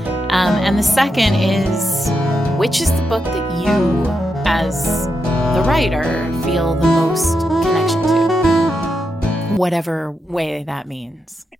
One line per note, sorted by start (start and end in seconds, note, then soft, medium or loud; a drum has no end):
0.05 0.44 B1 medium
0.05 0.82 B2 medium
0.05 0.40 D#4 loud
0.05 0.41 F#4 loud
0.05 0.41 B4 loud
0.44 0.84 C#2 medium
0.44 0.83 F#3 medium
0.44 0.60 G#3 loud
0.44 0.84 B3 medium
0.44 0.80 D#4 medium
0.44 0.84 D#4 medium
0.44 0.81 F#4 medium
0.44 0.84 F#4 medium
0.44 0.81 A4 medium
0.59 0.74 F#3 medium
0.73 0.87 C#3 medium
0.85 1.62 F#2 medium
0.85 1.24 F#2 medium
0.85 0.98 G#3 medium
0.85 1.20 D#4 medium
0.85 1.21 F#4 medium
0.85 1.21 A4 medium
0.99 1.13 F#3 medium
1.12 1.27 C#3 medium
1.25 1.64 G#2 medium
1.25 1.50 F#3 medium
1.25 1.40 G#3 medium
1.25 1.50 B3 medium
1.25 1.61 D#4 medium
1.25 1.50 D#4 medium
1.25 1.61 F#4 medium
1.25 1.50 F#4 medium
1.25 1.61 C#5 medium
1.39 1.53 F#3 medium
1.51 1.67 C#3 medium
1.51 1.66 D#4 soft
1.51 1.65 F#4 medium
1.65 2.04 A2 medium
1.65 2.43 A2 medium
1.65 1.81 G#3 medium
1.65 2.01 E4 medium
1.65 2.01 A4 medium
1.65 2.01 C#5 loud
1.80 1.94 F#3 medium
1.92 2.05 C#3 medium
2.05 2.44 G#2 medium
2.05 2.83 C#3 loud
2.05 2.30 E3 medium
2.05 2.30 A3 medium
2.05 2.30 C#4 medium
2.05 2.40 E4 medium
2.05 2.29 E4 loud
2.05 2.41 A4 medium
2.05 2.41 C#5 medium
2.30 2.45 C#4 soft
2.30 2.44 E4 medium
2.45 3.22 E2 medium
2.45 2.84 F#2 medium
2.45 2.80 E4 medium
2.45 2.81 A4 medium
2.45 2.81 C#5 medium
2.85 3.24 E2 loud
2.85 3.10 E3 medium
2.85 3.10 A3 medium
2.85 3.10 C#4 medium
2.85 3.20 E4 medium
2.85 3.09 E4 medium
2.85 3.21 A4 medium
2.85 3.21 C#5 medium
3.10 3.25 C#4 soft
3.10 3.24 E4 medium
3.24 3.64 B1 medium
3.24 4.02 B2 medium
3.24 3.60 D#4 loud
3.24 3.60 F#4 loud
3.24 3.60 B4 loud
3.64 4.03 C#2 medium
3.64 4.03 F#3 medium
3.64 3.80 G#3 loud
3.64 4.04 B3 medium
3.64 4.00 D#4 medium
3.64 4.04 D#4 medium
3.64 4.00 F#4 medium
3.64 4.04 F#4 medium
3.64 4.01 B4 medium
3.79 3.95 F#3 loud
3.93 4.05 C#3 medium
4.04 4.43 D#2 medium
4.04 4.43 G#2 medium
4.04 4.20 G#3 medium
4.04 4.40 D#4 medium
4.04 4.40 F#4 medium
4.04 4.40 A4 medium
4.19 4.31 F#3 loud
4.33 4.47 C#3 loud
4.44 4.83 B1 medium
4.44 4.83 F#2 medium
4.44 4.58 G#3 loud
4.44 4.79 D#4 medium
4.44 4.80 F#4 medium
4.44 4.80 B4 medium
4.59 4.71 F#3 medium
4.72 4.84 C#3 medium
4.84 5.23 E1 medium
4.84 5.61 E2 medium
4.84 4.98 G#3 loud
4.84 5.19 E4 medium
4.84 5.20 G#4 medium
4.84 5.20 B4 loud
4.98 5.13 F#3 medium
5.11 5.23 C#3 medium
5.23 5.63 G#1 medium
5.23 6.01 B2 loud
5.23 5.62 E3 medium
5.23 5.63 G#3 medium
5.23 5.63 B3 medium
5.23 5.59 E4 medium
5.23 5.64 E4 medium
5.23 5.59 G#4 medium
5.23 5.60 B4 medium
5.63 6.03 A1 medium
5.63 6.41 B2 medium
5.63 5.99 E4 medium
5.63 5.99 G#4 medium
5.63 6.00 C#5 medium
6.03 6.43 B1 loud
6.03 6.42 E3 medium
6.03 6.42 G#3 medium
6.03 6.43 B3 medium
6.03 6.39 E4 medium
6.03 6.43 E4 medium
6.03 6.39 G#4 medium
6.03 6.39 B4 medium
6.42 6.82 C#2 medium
6.42 7.20 C#3 medium
6.42 6.78 E4 loud
6.42 6.79 G#4 loud
6.42 6.79 C#5 loud
6.82 7.07 D#2 loud
6.82 7.21 E3 medium
6.82 7.22 G#3 medium
6.82 7.22 C#4 medium
6.82 7.18 E4 medium
6.82 7.11 E4 loud
6.82 7.23 E4 medium
6.82 7.19 G#4 medium
6.82 7.19 C#5 medium
7.09 7.26 F#4 loud
7.09 muted upright bass stroke soft
7.22 7.62 E2 medium
7.22 8.00 G#2 medium
7.22 7.58 E4 medium
7.22 7.49 E4 loud
7.22 7.58 G#4 medium
7.22 7.59 C#5 medium
7.49 7.63 E4 loud
7.62 8.02 G#2 medium
7.62 8.01 E3 medium
7.62 8.02 G#3 medium
7.62 8.02 C#4 medium
7.62 7.98 E4 medium
7.62 8.02 E4 medium
7.62 7.90 F#4 loud
7.62 7.98 G#4 medium
7.62 7.99 C#5 medium
7.89 8.03 E4 loud
8.01 8.42 A2 medium
8.01 8.80 A2 medium
8.01 8.38 E4 medium
8.01 8.28 E4 loud
8.01 8.38 A4 loud
8.01 8.38 C#5 loud
8.29 8.43 F#4 loud
8.42 8.82 F#2 medium
8.42 8.81 E3 medium
8.42 8.81 A3 medium
8.42 8.82 C#4 medium
8.42 8.78 E4 medium
8.42 8.71 E4 loud
8.42 8.82 E4 medium
8.42 8.78 A4 medium
8.42 8.78 C#5 medium
8.69 9.08 C#4 loud
8.81 9.57 E2 medium
8.81 9.22 G#2 medium
8.81 9.17 E4 medium
8.81 9.18 A4 medium
8.81 9.18 C#5 medium
9.22 9.57 A2 loud
9.22 9.57 E3 medium
9.22 9.57 A3 medium
9.22 9.57 C#4 medium
9.22 9.57 E4 medium
9.22 9.57 E4 loud
9.22 9.57 A4 medium
9.22 9.57 C#5 medium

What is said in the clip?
Um, and the second is, which is the book that you, as the writer, feel the most connection to? Whatever way that means.